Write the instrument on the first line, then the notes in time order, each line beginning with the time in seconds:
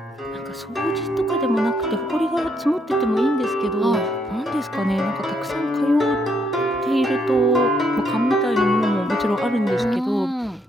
lute
Already playing: C#4
0.18 C#3
0.76 A#2 D4 G4
1.30 G2 F4
1.57 D4
1.83 F2 E4
2.10 F4
2.37 E2 A#3 E4
2.91 F2 G4
3.17 A4
3.43 G2 G4
3.94 A2 C#4 E4
4.46 A#2 D4
4.73 C#4
4.98 C#3 D4
5.23 E4
5.49 D3 D4
6.00 A#2 A4
6.26 G4
6.53 C3 F4
7.04 A#2 D4 G4
7.55 D3 F4
7.80 E4
8.05 C3 F4
8.31 G4
8.56 B2 D4 F#4
8.83 E4
9.10 C#3 D4
9.38 C#4
9.67 B2 B3